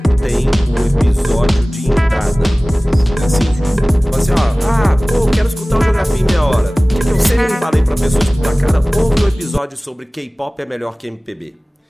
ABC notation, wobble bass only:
X:1
M:4/4
L:1/16
Q:"Swing 16ths" 1/4=125
K:Em
V:1 name="Wobble bass" clef=bass
E,,,3 E,,,2 F,,,3 E,,,3 E,,,2 z2 E,,,- | E,,, D,, E,,, E,,,3 E,,, E,,,3 G,,,3 G,,,2 E,,, | E,,,3 E,,,2 F,,,3 E,,,3 E,,,2 z2 E,,,- | E,,, D,, E,,, E,,,3 E,,, z2 E,,,2 E,,,2 z3 |
E,,,3 E,,,2 F,,,3 E,,,3 E,,,2 z2 E,,, |]